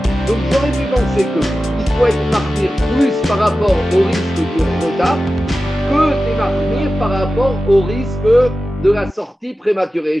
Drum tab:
CC |----------------|----------------|----------------|x---------------|
HH |x-x-x-x-x-x-x-x-|x-x-x-x-x-x-x-x-|x-x-x-x-x-x-----|----------------|
SD |----o-------o---|----o-------o---|----o-------o---|o---------------|
T2 |----------------|----------------|--------------o-|----------------|
FT |----------------|----------------|---------------o|o---------------|
BD |o-------o-------|o-------o-------|o-------o-------|----------------|

CC |----------------|
HH |----------------|
SD |----------------|
T2 |----------------|
FT |----------------|
BD |----------------|